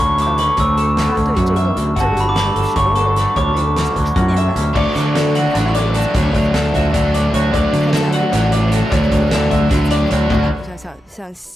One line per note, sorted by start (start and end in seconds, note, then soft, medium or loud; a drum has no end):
0.00 0.47 D2 medium
0.00 0.58 D2 medium
0.00 0.98 D3 medium
0.00 0.20 F#3 medium
0.00 0.39 C#4 medium
0.00 0.18 C#5 medium
0.00 0.21 C#6 medium
0.18 0.58 A2 medium
0.18 1.18 F#3 medium
0.18 0.38 A4 medium
0.18 0.41 D6 medium
0.18 closed hi-hat medium
0.38 0.57 C#4 medium
0.38 0.58 B4 medium
0.38 0.60 C#6 medium
0.38 closed hi-hat medium
0.57 1.07 D2 medium
0.57 1.37 D2 medium
0.57 0.78 C#5 medium
0.57 1.74 E6 medium
0.57 kick medium
0.57 closed hi-hat medium
0.78 1.18 A4 medium
0.78 closed hi-hat medium
0.97 1.97 D3 medium
0.97 1.96 C#4 medium
0.97 snare medium
0.97 closed hi-hat medium
1.17 1.34 D2 medium
1.17 1.98 F#3 medium
1.17 kick medium
1.17 closed hi-hat medium
1.36 1.57 D2 medium
1.36 1.70 F#2 medium
1.36 1.57 F#4 medium
1.36 kick loud
1.36 closed hi-hat medium
1.56 1.77 E2 medium
1.56 1.97 E5 medium
1.56 closed hi-hat medium
1.76 1.93 D2 medium
1.76 1.97 F#2 medium
1.76 closed hi-hat medium
1.96 2.13 G1 loud
1.96 3.34 G2 medium
1.96 2.36 D3 medium
1.96 2.58 F#3 medium
1.96 2.38 A3 soft
1.96 2.36 F#4 medium
1.96 kick medium
1.96 closed hi-hat medium
2.01 5.36 F#4 medium
2.01 2.09 A5 medium
2.15 2.48 G1 medium
2.15 closed hi-hat medium
2.20 2.29 B5 medium
2.29 2.38 D6 medium
2.36 2.96 D3 medium
2.36 2.78 A3 medium
2.36 2.55 B4 medium
2.36 2.78 B5 medium
2.36 snare loud
2.36 closed hi-hat medium
2.56 2.64 G1 medium
2.56 2.98 F#3 medium
2.56 2.76 A4 medium
2.56 closed hi-hat medium
2.76 3.25 G1 medium
2.76 3.18 A3 medium
2.76 2.95 C#5 medium
2.76 3.14 C#6 medium
2.76 kick loud
2.76 closed hi-hat medium
2.96 3.34 D3 medium
2.96 3.96 F#3 medium
2.96 3.16 A4 medium
2.96 closed hi-hat medium
3.16 3.77 A3 medium
3.16 3.36 B4 medium
3.16 snare soft
3.16 closed hi-hat medium
3.36 3.85 D2 medium
3.36 4.75 D2 medium
3.36 3.56 C#5 loud
3.36 4.52 D6 medium
3.36 kick medium
3.36 closed hi-hat medium
3.56 3.96 A4 medium
3.56 closed hi-hat medium
3.77 5.15 D3 medium
3.77 4.16 C#4 medium
3.77 snare medium
3.77 closed hi-hat medium
3.96 4.12 D2 medium
3.96 4.35 F#3 medium
3.96 kick medium
3.96 closed hi-hat medium
4.16 4.48 F#2 medium
4.16 4.55 C#4 medium
4.16 4.36 F#4 medium
4.16 kick loud
4.16 closed hi-hat medium
4.36 4.75 A2 medium
4.36 4.95 F#3 medium
4.36 4.76 E5 medium
4.36 closed hi-hat medium
4.56 4.72 D2 medium
4.56 4.73 C#4 medium
4.56 closed hi-hat medium
4.74 4.84 D2 medium
4.74 6.16 D2 medium
4.74 5.54 D3 medium
4.74 5.55 F#3 medium
4.74 5.56 A3 medium
4.74 5.57 D4 medium
4.74 5.15 D5 medium
4.74 kick medium
4.74 crash loud
4.95 5.44 D3 medium
4.95 5.57 F#3 medium
4.95 snare soft
4.95 closed hi-hat medium
5.15 6.54 D3 medium
5.15 5.35 A4 medium
5.15 snare loud
5.15 closed hi-hat medium
5.35 5.97 F#4 medium
5.35 5.74 F#5 medium
5.35 snare soft
5.35 closed hi-hat medium
5.54 6.03 A1 medium
5.54 6.13 D3 medium
5.54 6.15 F#3 medium
5.54 6.36 F#3 medium
5.54 6.16 A3 medium
5.54 6.17 D4 medium
5.54 closed hi-hat medium
5.75 6.15 A2 medium
5.75 5.94 D5 medium
5.75 closed hi-hat medium
5.94 6.75 F#4 medium
5.94 6.15 A4 medium
5.94 closed hi-hat medium
6.14 6.31 D2 loud
6.14 7.53 D2 medium
6.14 6.96 D3 loud
6.14 6.95 F#3 medium
6.14 6.94 A3 medium
6.14 6.92 D4 medium
6.14 6.54 C#5 medium
6.14 kick medium
6.14 closed hi-hat loud
6.34 6.50 D2 medium
6.34 6.96 F#3 medium
6.34 kick medium
6.34 closed hi-hat medium
6.54 6.70 D2 medium
6.54 7.93 D3 medium
6.54 6.74 A4 medium
6.54 snare medium
6.54 closed hi-hat medium
6.74 6.90 D2 loud
6.74 7.34 F#4 medium
6.74 7.14 E5 medium
6.74 kick medium
6.74 snare soft
6.74 closed hi-hat medium
6.93 7.26 D2 medium
6.93 7.52 D3 medium
6.93 7.53 F#3 medium
6.93 7.74 F#3 medium
6.93 7.55 A3 medium
6.93 7.56 D4 medium
6.93 kick loud
6.93 closed hi-hat loud
7.14 7.54 A2 medium
7.14 7.34 D5 medium
7.14 closed hi-hat medium
7.34 7.50 D2 medium
7.34 8.14 F#4 medium
7.34 7.53 C#5 medium
7.34 closed hi-hat medium
7.53 8.92 D2 medium
7.53 7.62 D2 medium
7.53 8.31 D3 medium
7.53 8.33 F#3 loud
7.53 8.34 A3 medium
7.53 8.36 D4 medium
7.53 7.93 D5 medium
7.53 kick loud
7.53 closed hi-hat medium
7.73 8.21 D3 medium
7.73 8.34 F#3 medium
7.73 closed hi-hat medium
7.93 9.32 D3 medium
7.93 8.13 A4 medium
7.93 snare medium
7.93 closed hi-hat medium
8.12 8.73 F#4 medium
8.12 8.52 F#5 medium
8.12 closed hi-hat medium
8.32 8.81 A1 medium
8.32 8.90 D3 medium
8.32 8.92 F#3 medium
8.32 9.12 F#3 medium
8.32 8.93 A3 medium
8.32 snare soft
8.32 closed hi-hat medium
8.36 8.94 D4 medium
8.52 8.92 A2 medium
8.52 8.72 D5 medium
8.52 closed hi-hat medium
8.71 9.53 F#4 medium
8.71 8.91 A4 medium
8.71 closed hi-hat medium
8.91 9.08 D2 loud
8.91 10.31 D2 medium
8.91 9.69 D3 loud
8.91 9.70 F#3 loud
8.91 9.70 A3 medium
8.91 9.68 D4 medium
8.91 9.31 C#5 loud
8.91 kick loud
8.91 closed hi-hat medium
9.12 9.28 D2 medium
9.12 9.72 F#3 medium
9.12 kick medium
9.12 closed hi-hat medium
9.31 9.48 D2 medium
9.31 10.31 D3 medium
9.31 9.51 A4 medium
9.31 snare loud
9.31 closed hi-hat medium
9.51 9.68 D2 medium
9.51 10.12 F#4 medium
9.51 9.91 E5 medium
9.51 kick medium
9.51 closed hi-hat medium
9.70 10.03 D2 medium
9.70 10.29 F#3 medium
9.70 10.32 F#3 medium
9.70 10.29 A3 medium
9.70 10.29 D4 loud
9.70 kick loud
9.70 closed hi-hat medium
9.74 10.29 D3 medium
9.91 10.32 A2 medium
9.91 10.10 D5 medium
9.91 closed hi-hat medium
10.10 10.27 D2 loud
10.10 10.29 F#4 medium
10.10 10.31 C#5 medium
10.10 closed hi-hat medium
10.30 10.49 D2 medium
10.30 10.46 D3 medium
10.30 10.49 D3 medium
10.30 10.46 F#3 medium
10.30 10.50 F#3 medium
10.30 10.46 A3 loud
10.30 10.47 D4 loud
10.30 10.47 F#4 loud
10.30 10.50 D5 medium
10.30 kick loud
10.30 floor tom medium
10.34 10.50 C#4 medium
10.34 10.50 F#4 soft